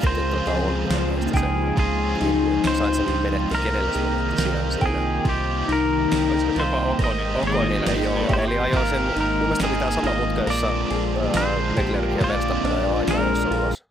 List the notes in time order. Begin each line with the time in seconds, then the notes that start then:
Already playing: G#3 F4
0.01 C#2 C#3 F3 G#3 C4 A#4, kick, ride
0.07 C4 F4 C5
0.46 C#2 G#4, ride
0.90 C#2, snare, ride, tambourine
1.22 A#3
1.26 D#4
1.33 C#2 G#4 G5, kick, ride
1.76 C#2 C#3 G#3 C4 F4 G#4, kick, ride
2.20 C#2 D#4, ride
2.63 C#2 C#3 G#3 C5, snare, ride, tambourine
2.68 C4 F4
3.07 C#2 F4, ride
3.24 D#4
3.50 C2 C3 D#3 A#3 D#4 A#4 G5, ride
3.54 G4 A#4
3.95 C2 G#4, ride
4.38 C2 A#3 D#4, snare, ride, tambourine
4.81 C2 C4 G5, kick, ride
4.86 D#4 G#4
4.92 F4
5.25 C2 C3 G3 A#3 D#4 F4 G4, kick, ride
5.29 G4
5.68 C2 D#4, ride
5.72 A#4
6.11 C2 G3 A#3, snare, ride, tambourine
6.15 D#4 G4
6.55 C2 F4, ride
6.60 C5
6.98 G#1 G#3 A#3 D#4 A#4, kick, ride
7.02 G4 C5 D#5
7.42 G#1 G#4, ride
7.47 D#5
7.62 F4
7.85 G#1 A#3 D#4 G4, snare, ride, tambourine
7.90 C5
8.10 C#5
8.29 G#1 G4, kick, ride
8.33 C5
8.39 C#5
8.48 C5
8.72 G#1 G#3 A#3 D#4 F4 G4 C5, kick, ride
8.76 A#4
9.16 G#1 D#4, ride
9.20 A#4
9.58 G#1 A#3 D#4, snare, ride, tambourine
9.63 G#4 C5
10.03 G#1 F4 D#5, ride
10.46 A#1 A#2 D3 F3 G#3 C4 D4 F4 A#4 D5, ride
10.51 C5
10.91 A#1 G#4, ride
11.34 A#1 G#3 D4 F4 C5, snare, ride, tambourine
11.39 C5
11.77 A#1 G4, kick, ride
11.84 D4
11.89 F4
11.94 G4
12.00 A#4
12.19 A#1 A#2 F3 F4, kick, ride
12.23 G#3 D4 F4 D5
12.28 C5
12.64 A#1 D4, ride
13.07 A#1 A#4, snare, ride, tambourine
13.16 G#4
13.51 A#1 F4, ride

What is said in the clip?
sitten tota onboardeista sen, niin Sainz menetti, kenelle se menetti sijaan siinä Olisiko se jopa Okonille Okonille, joo. joo. Eli ajoi sen, mun mielestä oli tämä sama mutka, jossa öö, Leclerc ja Verstappen ajoi aikaa joissa ulos.